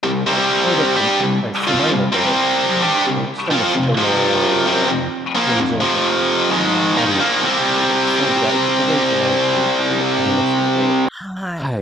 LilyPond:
\new Staff \with { instrumentName = "Distorted electric guitar" } { \clef bass \time 4/4 \key c \minor \tempo 4 = 130 <c g>8 <c g c'>4. <g d' g'>8 <c g>8 r8 <f c' f'>8 | <c g>8 <c g c'>4. <g d' g'>8 <c g>8 r8 <f c' f'>8 | <f, c>8 <f, c f>4. <c g c'>8 <f, c>8 r8 <bes, f bes>8 | <f, c>8 <f, c f>4. <aes, ees aes>4 <ees bes ees'>8 <bes, f bes>8 |
<c g c'>1~ | <c g c'>1 | }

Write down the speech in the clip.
結構トイレってやっぱり狭いので、うん。どうしてもそこの天井とか、うん。やっぱりて掃除が行き届いてないっていうこともありますので、はい。